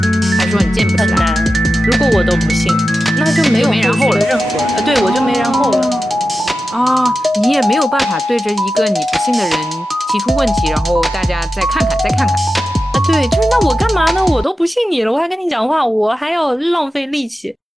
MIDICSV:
0, 0, Header, 1, 6, 480
1, 0, Start_track
1, 0, Tempo, 379747
1, 1479, Time_signature, 4, 2, 24, 8
1, 18255, End_track
2, 0, Start_track
2, 0, Title_t, "Celesta"
2, 0, Program_c, 0, 8
2, 37, Note_on_c, 0, 92, 80
2, 383, Note_off_c, 0, 92, 0
2, 405, Note_on_c, 0, 93, 77
2, 495, Note_off_c, 0, 93, 0
2, 999, Note_on_c, 0, 97, 83
2, 1188, Note_off_c, 0, 97, 0
2, 1237, Note_on_c, 0, 93, 82
2, 1427, Note_off_c, 0, 93, 0
2, 1479, Note_on_c, 0, 88, 107
2, 1668, Note_off_c, 0, 88, 0
2, 1718, Note_on_c, 0, 92, 78
2, 1908, Note_off_c, 0, 92, 0
2, 1957, Note_on_c, 0, 93, 93
2, 2303, Note_off_c, 0, 93, 0
2, 2327, Note_on_c, 0, 95, 82
2, 2415, Note_off_c, 0, 95, 0
2, 2438, Note_on_c, 0, 93, 91
2, 3115, Note_off_c, 0, 93, 0
2, 3159, Note_on_c, 0, 97, 82
2, 3348, Note_off_c, 0, 97, 0
2, 3398, Note_on_c, 0, 88, 103
2, 3588, Note_off_c, 0, 88, 0
2, 3639, Note_on_c, 0, 92, 79
2, 3829, Note_off_c, 0, 92, 0
2, 3880, Note_on_c, 0, 93, 80
2, 4225, Note_off_c, 0, 93, 0
2, 4245, Note_on_c, 0, 95, 76
2, 4334, Note_off_c, 0, 95, 0
2, 4359, Note_on_c, 0, 97, 80
2, 4810, Note_off_c, 0, 97, 0
2, 4839, Note_on_c, 0, 100, 87
2, 5028, Note_off_c, 0, 100, 0
2, 5078, Note_on_c, 0, 97, 93
2, 5268, Note_off_c, 0, 97, 0
2, 5320, Note_on_c, 0, 75, 118
2, 5509, Note_off_c, 0, 75, 0
2, 5559, Note_on_c, 0, 78, 75
2, 5748, Note_off_c, 0, 78, 0
2, 5799, Note_on_c, 0, 80, 88
2, 6144, Note_off_c, 0, 80, 0
2, 6166, Note_on_c, 0, 81, 69
2, 6255, Note_off_c, 0, 81, 0
2, 6277, Note_on_c, 0, 80, 83
2, 6954, Note_off_c, 0, 80, 0
2, 6997, Note_on_c, 0, 83, 84
2, 7187, Note_off_c, 0, 83, 0
2, 7239, Note_on_c, 0, 75, 96
2, 7429, Note_off_c, 0, 75, 0
2, 7478, Note_on_c, 0, 78, 76
2, 7668, Note_off_c, 0, 78, 0
2, 7718, Note_on_c, 0, 80, 80
2, 8063, Note_off_c, 0, 80, 0
2, 8085, Note_on_c, 0, 81, 80
2, 8174, Note_off_c, 0, 81, 0
2, 8199, Note_on_c, 0, 83, 73
2, 8650, Note_off_c, 0, 83, 0
2, 8679, Note_on_c, 0, 87, 83
2, 8868, Note_off_c, 0, 87, 0
2, 8918, Note_on_c, 0, 83, 83
2, 9108, Note_off_c, 0, 83, 0
2, 9159, Note_on_c, 0, 75, 104
2, 9349, Note_off_c, 0, 75, 0
2, 9399, Note_on_c, 0, 78, 80
2, 9588, Note_off_c, 0, 78, 0
2, 9638, Note_on_c, 0, 80, 91
2, 9983, Note_off_c, 0, 80, 0
2, 10006, Note_on_c, 0, 81, 83
2, 10095, Note_off_c, 0, 81, 0
2, 10118, Note_on_c, 0, 80, 88
2, 10795, Note_off_c, 0, 80, 0
2, 10840, Note_on_c, 0, 83, 81
2, 11029, Note_off_c, 0, 83, 0
2, 11078, Note_on_c, 0, 75, 99
2, 11268, Note_off_c, 0, 75, 0
2, 11319, Note_on_c, 0, 78, 75
2, 11508, Note_off_c, 0, 78, 0
2, 11559, Note_on_c, 0, 80, 91
2, 11904, Note_off_c, 0, 80, 0
2, 11926, Note_on_c, 0, 81, 78
2, 12015, Note_off_c, 0, 81, 0
2, 12038, Note_on_c, 0, 83, 83
2, 12490, Note_off_c, 0, 83, 0
2, 12517, Note_on_c, 0, 87, 78
2, 12707, Note_off_c, 0, 87, 0
2, 12757, Note_on_c, 0, 83, 82
2, 12947, Note_off_c, 0, 83, 0
2, 12999, Note_on_c, 0, 76, 117
2, 13188, Note_off_c, 0, 76, 0
2, 13240, Note_on_c, 0, 80, 82
2, 13429, Note_off_c, 0, 80, 0
2, 13478, Note_on_c, 0, 81, 91
2, 13823, Note_off_c, 0, 81, 0
2, 13845, Note_on_c, 0, 83, 78
2, 13935, Note_off_c, 0, 83, 0
2, 13959, Note_on_c, 0, 81, 81
2, 14636, Note_off_c, 0, 81, 0
2, 14677, Note_on_c, 0, 85, 81
2, 14867, Note_off_c, 0, 85, 0
2, 14918, Note_on_c, 0, 76, 101
2, 15108, Note_off_c, 0, 76, 0
2, 15158, Note_on_c, 0, 78, 72
2, 15348, Note_off_c, 0, 78, 0
2, 15397, Note_on_c, 0, 80, 76
2, 15743, Note_off_c, 0, 80, 0
2, 15765, Note_on_c, 0, 81, 77
2, 15855, Note_off_c, 0, 81, 0
2, 15879, Note_on_c, 0, 83, 74
2, 16330, Note_off_c, 0, 83, 0
2, 16358, Note_on_c, 0, 85, 81
2, 16548, Note_off_c, 0, 85, 0
2, 16597, Note_on_c, 0, 81, 80
2, 16787, Note_off_c, 0, 81, 0
2, 16839, Note_on_c, 0, 76, 106
2, 17028, Note_off_c, 0, 76, 0
2, 17078, Note_on_c, 0, 80, 77
2, 17267, Note_off_c, 0, 80, 0
2, 17318, Note_on_c, 0, 81, 91
2, 17663, Note_off_c, 0, 81, 0
2, 17686, Note_on_c, 0, 83, 81
2, 17775, Note_off_c, 0, 83, 0
2, 17797, Note_on_c, 0, 81, 90
2, 18255, Note_off_c, 0, 81, 0
2, 18255, End_track
3, 0, Start_track
3, 0, Title_t, "Clean electric guitar"
3, 0, Program_c, 1, 27
3, 0, Note_on_c, 1, 54, 71
3, 39, Note_on_c, 1, 57, 88
3, 265, Note_off_c, 1, 54, 0
3, 280, Note_on_c, 1, 54, 83
3, 502, Note_off_c, 1, 54, 0
3, 517, Note_on_c, 1, 54, 91
3, 750, Note_off_c, 1, 54, 0
3, 765, Note_on_c, 1, 54, 79
3, 983, Note_off_c, 1, 57, 0
3, 998, Note_on_c, 1, 57, 81
3, 1230, Note_off_c, 1, 57, 0
3, 1245, Note_on_c, 1, 57, 89
3, 1473, Note_on_c, 1, 45, 92
3, 1482, Note_off_c, 1, 54, 0
3, 1482, Note_off_c, 1, 57, 0
3, 1697, Note_off_c, 1, 45, 0
3, 1713, Note_on_c, 1, 45, 80
3, 1952, Note_on_c, 1, 52, 86
3, 2185, Note_off_c, 1, 45, 0
3, 2201, Note_on_c, 1, 45, 77
3, 2417, Note_off_c, 1, 45, 0
3, 2432, Note_on_c, 1, 45, 91
3, 2667, Note_off_c, 1, 45, 0
3, 2682, Note_on_c, 1, 45, 86
3, 2902, Note_off_c, 1, 52, 0
3, 2917, Note_on_c, 1, 52, 83
3, 3139, Note_off_c, 1, 52, 0
3, 3154, Note_on_c, 1, 52, 77
3, 3379, Note_off_c, 1, 45, 0
3, 3394, Note_on_c, 1, 45, 93
3, 3631, Note_off_c, 1, 45, 0
3, 3646, Note_on_c, 1, 45, 79
3, 3864, Note_off_c, 1, 52, 0
3, 3879, Note_on_c, 1, 52, 88
3, 4109, Note_off_c, 1, 45, 0
3, 4124, Note_on_c, 1, 45, 82
3, 4345, Note_off_c, 1, 45, 0
3, 4360, Note_on_c, 1, 45, 91
3, 4586, Note_off_c, 1, 45, 0
3, 4602, Note_on_c, 1, 45, 84
3, 4828, Note_off_c, 1, 52, 0
3, 4843, Note_on_c, 1, 52, 85
3, 5061, Note_off_c, 1, 52, 0
3, 5076, Note_on_c, 1, 52, 76
3, 5317, Note_off_c, 1, 52, 0
3, 5320, Note_off_c, 1, 45, 0
3, 18255, End_track
4, 0, Start_track
4, 0, Title_t, "808-style bass"
4, 0, Program_c, 2, 38
4, 0, Note_on_c, 2, 42, 101
4, 725, Note_off_c, 2, 42, 0
4, 759, Note_on_c, 2, 30, 101
4, 989, Note_off_c, 2, 30, 0
4, 998, Note_on_c, 2, 42, 106
4, 1366, Note_on_c, 2, 37, 95
4, 1385, Note_off_c, 2, 42, 0
4, 1473, Note_off_c, 2, 37, 0
4, 1479, Note_on_c, 2, 33, 116
4, 1831, Note_off_c, 2, 33, 0
4, 1845, Note_on_c, 2, 33, 104
4, 2076, Note_off_c, 2, 33, 0
4, 2086, Note_on_c, 2, 33, 102
4, 2655, Note_off_c, 2, 33, 0
4, 2678, Note_on_c, 2, 33, 101
4, 3370, Note_off_c, 2, 33, 0
4, 12999, Note_on_c, 2, 30, 111
4, 13351, Note_off_c, 2, 30, 0
4, 13365, Note_on_c, 2, 30, 102
4, 13596, Note_off_c, 2, 30, 0
4, 13606, Note_on_c, 2, 30, 97
4, 14175, Note_off_c, 2, 30, 0
4, 14198, Note_on_c, 2, 30, 101
4, 14889, Note_off_c, 2, 30, 0
4, 14918, Note_on_c, 2, 30, 113
4, 15271, Note_off_c, 2, 30, 0
4, 15286, Note_on_c, 2, 42, 99
4, 16085, Note_off_c, 2, 42, 0
4, 16119, Note_on_c, 2, 30, 104
4, 16349, Note_off_c, 2, 30, 0
4, 16358, Note_on_c, 2, 42, 105
4, 16725, Note_on_c, 2, 37, 98
4, 16744, Note_off_c, 2, 42, 0
4, 16833, Note_off_c, 2, 37, 0
4, 16838, Note_on_c, 2, 33, 116
4, 17191, Note_off_c, 2, 33, 0
4, 17205, Note_on_c, 2, 33, 102
4, 17436, Note_off_c, 2, 33, 0
4, 17445, Note_on_c, 2, 33, 100
4, 18015, Note_off_c, 2, 33, 0
4, 18038, Note_on_c, 2, 33, 99
4, 18255, Note_off_c, 2, 33, 0
4, 18255, End_track
5, 0, Start_track
5, 0, Title_t, "Downlifter"
5, 0, Program_c, 3, 103
5, 5318, Note_on_c, 3, 60, 84
5, 9158, Note_off_c, 3, 60, 0
5, 18255, End_track
6, 0, Start_track
6, 0, Title_t, "Drums"
6, 39, Note_on_c, 9, 42, 75
6, 165, Note_off_c, 9, 42, 0
6, 166, Note_on_c, 9, 42, 56
6, 279, Note_on_c, 9, 46, 92
6, 292, Note_off_c, 9, 42, 0
6, 405, Note_off_c, 9, 46, 0
6, 518, Note_on_c, 9, 42, 90
6, 519, Note_on_c, 9, 39, 124
6, 645, Note_off_c, 9, 39, 0
6, 645, Note_off_c, 9, 42, 0
6, 646, Note_on_c, 9, 42, 52
6, 759, Note_off_c, 9, 42, 0
6, 759, Note_on_c, 9, 42, 70
6, 885, Note_off_c, 9, 42, 0
6, 999, Note_on_c, 9, 42, 75
6, 1125, Note_off_c, 9, 42, 0
6, 1126, Note_on_c, 9, 42, 56
6, 1238, Note_off_c, 9, 42, 0
6, 1238, Note_on_c, 9, 42, 70
6, 1365, Note_off_c, 9, 42, 0
6, 1366, Note_on_c, 9, 42, 43
6, 1478, Note_off_c, 9, 42, 0
6, 1478, Note_on_c, 9, 42, 86
6, 1605, Note_off_c, 9, 42, 0
6, 1606, Note_on_c, 9, 42, 64
6, 1718, Note_off_c, 9, 42, 0
6, 1718, Note_on_c, 9, 42, 82
6, 1845, Note_off_c, 9, 42, 0
6, 1846, Note_on_c, 9, 42, 58
6, 1959, Note_off_c, 9, 42, 0
6, 1959, Note_on_c, 9, 42, 79
6, 2085, Note_off_c, 9, 42, 0
6, 2086, Note_on_c, 9, 42, 57
6, 2199, Note_off_c, 9, 42, 0
6, 2199, Note_on_c, 9, 42, 90
6, 2325, Note_off_c, 9, 42, 0
6, 2439, Note_on_c, 9, 39, 127
6, 2439, Note_on_c, 9, 42, 89
6, 2565, Note_off_c, 9, 39, 0
6, 2565, Note_off_c, 9, 42, 0
6, 2566, Note_on_c, 9, 42, 51
6, 2679, Note_off_c, 9, 42, 0
6, 2679, Note_on_c, 9, 42, 68
6, 2805, Note_off_c, 9, 42, 0
6, 2918, Note_on_c, 9, 42, 77
6, 3045, Note_off_c, 9, 42, 0
6, 3046, Note_on_c, 9, 42, 56
6, 3158, Note_off_c, 9, 42, 0
6, 3158, Note_on_c, 9, 42, 70
6, 3285, Note_off_c, 9, 42, 0
6, 3285, Note_on_c, 9, 42, 46
6, 3398, Note_off_c, 9, 42, 0
6, 3398, Note_on_c, 9, 42, 90
6, 3525, Note_off_c, 9, 42, 0
6, 3525, Note_on_c, 9, 42, 64
6, 3638, Note_off_c, 9, 42, 0
6, 3638, Note_on_c, 9, 42, 84
6, 3718, Note_off_c, 9, 42, 0
6, 3718, Note_on_c, 9, 42, 65
6, 3798, Note_off_c, 9, 42, 0
6, 3798, Note_on_c, 9, 42, 50
6, 3878, Note_off_c, 9, 42, 0
6, 3878, Note_on_c, 9, 39, 95
6, 3878, Note_on_c, 9, 42, 79
6, 4004, Note_off_c, 9, 39, 0
6, 4005, Note_off_c, 9, 42, 0
6, 4005, Note_on_c, 9, 42, 54
6, 4118, Note_on_c, 9, 46, 87
6, 4132, Note_off_c, 9, 42, 0
6, 4245, Note_off_c, 9, 46, 0
6, 4358, Note_on_c, 9, 39, 125
6, 4358, Note_on_c, 9, 42, 90
6, 4485, Note_off_c, 9, 39, 0
6, 4485, Note_off_c, 9, 42, 0
6, 4486, Note_on_c, 9, 42, 50
6, 4598, Note_off_c, 9, 42, 0
6, 4598, Note_on_c, 9, 42, 68
6, 4725, Note_off_c, 9, 42, 0
6, 4838, Note_on_c, 9, 42, 76
6, 4965, Note_off_c, 9, 42, 0
6, 4965, Note_on_c, 9, 42, 58
6, 5078, Note_off_c, 9, 42, 0
6, 5078, Note_on_c, 9, 42, 44
6, 5205, Note_off_c, 9, 42, 0
6, 5205, Note_on_c, 9, 42, 77
6, 5318, Note_off_c, 9, 42, 0
6, 5318, Note_on_c, 9, 42, 83
6, 5444, Note_off_c, 9, 42, 0
6, 5445, Note_on_c, 9, 42, 61
6, 5558, Note_off_c, 9, 42, 0
6, 5558, Note_on_c, 9, 42, 79
6, 5684, Note_off_c, 9, 42, 0
6, 5685, Note_on_c, 9, 42, 56
6, 5798, Note_off_c, 9, 42, 0
6, 5798, Note_on_c, 9, 42, 75
6, 5925, Note_off_c, 9, 42, 0
6, 5925, Note_on_c, 9, 42, 53
6, 6038, Note_off_c, 9, 42, 0
6, 6038, Note_on_c, 9, 42, 88
6, 6165, Note_off_c, 9, 42, 0
6, 6278, Note_on_c, 9, 42, 86
6, 6279, Note_on_c, 9, 39, 122
6, 6405, Note_off_c, 9, 39, 0
6, 6405, Note_off_c, 9, 42, 0
6, 6405, Note_on_c, 9, 42, 49
6, 6518, Note_off_c, 9, 42, 0
6, 6518, Note_on_c, 9, 42, 67
6, 6645, Note_off_c, 9, 42, 0
6, 6758, Note_on_c, 9, 42, 75
6, 6885, Note_off_c, 9, 42, 0
6, 6886, Note_on_c, 9, 42, 56
6, 6998, Note_off_c, 9, 42, 0
6, 6998, Note_on_c, 9, 42, 68
6, 7125, Note_off_c, 9, 42, 0
6, 7126, Note_on_c, 9, 42, 43
6, 7238, Note_off_c, 9, 42, 0
6, 7238, Note_on_c, 9, 42, 86
6, 7365, Note_off_c, 9, 42, 0
6, 7366, Note_on_c, 9, 42, 63
6, 7478, Note_off_c, 9, 42, 0
6, 7478, Note_on_c, 9, 42, 79
6, 7605, Note_off_c, 9, 42, 0
6, 7606, Note_on_c, 9, 42, 55
6, 7718, Note_off_c, 9, 42, 0
6, 7718, Note_on_c, 9, 42, 73
6, 7845, Note_off_c, 9, 42, 0
6, 7846, Note_on_c, 9, 42, 53
6, 7958, Note_on_c, 9, 46, 84
6, 7972, Note_off_c, 9, 42, 0
6, 8085, Note_off_c, 9, 46, 0
6, 8198, Note_on_c, 9, 42, 88
6, 8199, Note_on_c, 9, 39, 125
6, 8325, Note_off_c, 9, 39, 0
6, 8325, Note_off_c, 9, 42, 0
6, 8325, Note_on_c, 9, 42, 49
6, 8438, Note_off_c, 9, 42, 0
6, 8438, Note_on_c, 9, 42, 68
6, 8565, Note_off_c, 9, 42, 0
6, 8678, Note_on_c, 9, 42, 71
6, 8805, Note_off_c, 9, 42, 0
6, 8806, Note_on_c, 9, 42, 55
6, 8918, Note_off_c, 9, 42, 0
6, 8918, Note_on_c, 9, 42, 68
6, 9044, Note_off_c, 9, 42, 0
6, 9045, Note_on_c, 9, 42, 43
6, 9158, Note_off_c, 9, 42, 0
6, 9158, Note_on_c, 9, 42, 88
6, 9284, Note_off_c, 9, 42, 0
6, 9285, Note_on_c, 9, 42, 63
6, 9398, Note_off_c, 9, 42, 0
6, 9398, Note_on_c, 9, 42, 79
6, 9525, Note_off_c, 9, 42, 0
6, 9525, Note_on_c, 9, 42, 59
6, 9638, Note_off_c, 9, 42, 0
6, 9638, Note_on_c, 9, 42, 72
6, 9765, Note_off_c, 9, 42, 0
6, 9765, Note_on_c, 9, 42, 55
6, 9878, Note_off_c, 9, 42, 0
6, 9878, Note_on_c, 9, 42, 91
6, 10005, Note_off_c, 9, 42, 0
6, 10119, Note_on_c, 9, 39, 123
6, 10119, Note_on_c, 9, 42, 88
6, 10245, Note_off_c, 9, 39, 0
6, 10245, Note_off_c, 9, 42, 0
6, 10246, Note_on_c, 9, 42, 50
6, 10359, Note_off_c, 9, 42, 0
6, 10359, Note_on_c, 9, 42, 66
6, 10485, Note_off_c, 9, 42, 0
6, 10599, Note_on_c, 9, 42, 74
6, 10725, Note_off_c, 9, 42, 0
6, 10726, Note_on_c, 9, 42, 54
6, 10839, Note_off_c, 9, 42, 0
6, 10839, Note_on_c, 9, 42, 67
6, 10965, Note_off_c, 9, 42, 0
6, 10966, Note_on_c, 9, 42, 43
6, 11079, Note_off_c, 9, 42, 0
6, 11079, Note_on_c, 9, 42, 88
6, 11205, Note_off_c, 9, 42, 0
6, 11206, Note_on_c, 9, 42, 65
6, 11319, Note_off_c, 9, 42, 0
6, 11319, Note_on_c, 9, 42, 78
6, 11399, Note_off_c, 9, 42, 0
6, 11399, Note_on_c, 9, 42, 64
6, 11479, Note_off_c, 9, 42, 0
6, 11479, Note_on_c, 9, 42, 46
6, 11558, Note_on_c, 9, 39, 92
6, 11559, Note_off_c, 9, 42, 0
6, 11559, Note_on_c, 9, 42, 75
6, 11685, Note_off_c, 9, 39, 0
6, 11685, Note_off_c, 9, 42, 0
6, 11686, Note_on_c, 9, 42, 55
6, 11798, Note_on_c, 9, 46, 86
6, 11812, Note_off_c, 9, 42, 0
6, 11925, Note_off_c, 9, 46, 0
6, 12039, Note_on_c, 9, 39, 123
6, 12039, Note_on_c, 9, 42, 86
6, 12165, Note_off_c, 9, 39, 0
6, 12165, Note_off_c, 9, 42, 0
6, 12165, Note_on_c, 9, 42, 48
6, 12278, Note_off_c, 9, 42, 0
6, 12278, Note_on_c, 9, 42, 68
6, 12404, Note_off_c, 9, 42, 0
6, 12518, Note_on_c, 9, 42, 73
6, 12645, Note_off_c, 9, 42, 0
6, 12646, Note_on_c, 9, 42, 53
6, 12759, Note_off_c, 9, 42, 0
6, 12759, Note_on_c, 9, 42, 42
6, 12885, Note_off_c, 9, 42, 0
6, 12886, Note_on_c, 9, 42, 70
6, 12999, Note_off_c, 9, 42, 0
6, 12999, Note_on_c, 9, 42, 86
6, 13125, Note_off_c, 9, 42, 0
6, 13126, Note_on_c, 9, 42, 64
6, 13239, Note_off_c, 9, 42, 0
6, 13239, Note_on_c, 9, 42, 78
6, 13365, Note_off_c, 9, 42, 0
6, 13366, Note_on_c, 9, 42, 57
6, 13479, Note_off_c, 9, 42, 0
6, 13479, Note_on_c, 9, 42, 74
6, 13605, Note_off_c, 9, 42, 0
6, 13606, Note_on_c, 9, 42, 54
6, 13718, Note_off_c, 9, 42, 0
6, 13718, Note_on_c, 9, 42, 88
6, 13845, Note_off_c, 9, 42, 0
6, 13958, Note_on_c, 9, 42, 90
6, 13959, Note_on_c, 9, 39, 124
6, 14085, Note_off_c, 9, 39, 0
6, 14085, Note_off_c, 9, 42, 0
6, 14086, Note_on_c, 9, 42, 49
6, 14198, Note_off_c, 9, 42, 0
6, 14198, Note_on_c, 9, 42, 65
6, 14325, Note_off_c, 9, 42, 0
6, 14438, Note_on_c, 9, 42, 73
6, 14565, Note_off_c, 9, 42, 0
6, 14566, Note_on_c, 9, 42, 53
6, 14678, Note_off_c, 9, 42, 0
6, 14678, Note_on_c, 9, 42, 67
6, 14805, Note_off_c, 9, 42, 0
6, 14805, Note_on_c, 9, 42, 45
6, 14918, Note_off_c, 9, 42, 0
6, 14918, Note_on_c, 9, 42, 88
6, 15045, Note_off_c, 9, 42, 0
6, 15045, Note_on_c, 9, 42, 61
6, 15158, Note_off_c, 9, 42, 0
6, 15158, Note_on_c, 9, 42, 76
6, 15285, Note_off_c, 9, 42, 0
6, 15285, Note_on_c, 9, 42, 56
6, 15398, Note_off_c, 9, 42, 0
6, 15398, Note_on_c, 9, 42, 74
6, 15524, Note_off_c, 9, 42, 0
6, 15525, Note_on_c, 9, 42, 53
6, 15638, Note_on_c, 9, 46, 86
6, 15651, Note_off_c, 9, 42, 0
6, 15764, Note_off_c, 9, 46, 0
6, 15878, Note_on_c, 9, 39, 117
6, 16005, Note_off_c, 9, 39, 0
6, 16005, Note_on_c, 9, 42, 49
6, 16118, Note_off_c, 9, 42, 0
6, 16118, Note_on_c, 9, 42, 65
6, 16244, Note_off_c, 9, 42, 0
6, 16358, Note_on_c, 9, 42, 71
6, 16484, Note_off_c, 9, 42, 0
6, 16485, Note_on_c, 9, 42, 54
6, 16598, Note_off_c, 9, 42, 0
6, 16598, Note_on_c, 9, 42, 68
6, 16724, Note_off_c, 9, 42, 0
6, 16725, Note_on_c, 9, 42, 43
6, 16838, Note_off_c, 9, 42, 0
6, 16838, Note_on_c, 9, 42, 88
6, 16965, Note_off_c, 9, 42, 0
6, 16965, Note_on_c, 9, 42, 62
6, 17078, Note_off_c, 9, 42, 0
6, 17078, Note_on_c, 9, 42, 75
6, 17205, Note_off_c, 9, 42, 0
6, 17205, Note_on_c, 9, 42, 55
6, 17318, Note_off_c, 9, 42, 0
6, 17318, Note_on_c, 9, 42, 73
6, 17444, Note_off_c, 9, 42, 0
6, 17445, Note_on_c, 9, 42, 54
6, 17558, Note_off_c, 9, 42, 0
6, 17558, Note_on_c, 9, 42, 86
6, 17685, Note_off_c, 9, 42, 0
6, 17798, Note_on_c, 9, 42, 90
6, 17799, Note_on_c, 9, 39, 119
6, 17925, Note_off_c, 9, 39, 0
6, 17925, Note_off_c, 9, 42, 0
6, 17925, Note_on_c, 9, 42, 47
6, 18038, Note_off_c, 9, 42, 0
6, 18038, Note_on_c, 9, 42, 66
6, 18165, Note_off_c, 9, 42, 0
6, 18255, End_track
0, 0, End_of_file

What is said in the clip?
还是说你建不起来？很难。如果我都不信，那就没有然后了任何呃，对我就没然后了啊！你也没有办法对着一个你不信的人提出问题，然后大家再看看，再看看。啊，对，就是那我干嘛呢？我都不信你了，我还跟你讲话，我还要浪费力气。